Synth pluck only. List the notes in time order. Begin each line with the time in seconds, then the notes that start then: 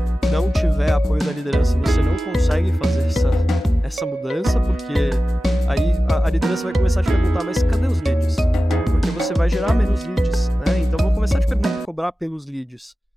0.23 C#5
0.56 D#5
0.88 C#5
1.53 B4
2.35 B4
2.83 C#5
3.16 B4
3.98 C#5
4.30 B4
4.96 B4
5.45 C#5
5.77 D#5
6.10 C#5
6.75 B4
7.56 B4
8.06 C#5
8.39 D#5
9.20 C#5
9.52 B4
10.18 B4
10.67 C#5
10.99 D#5
11.32 C#5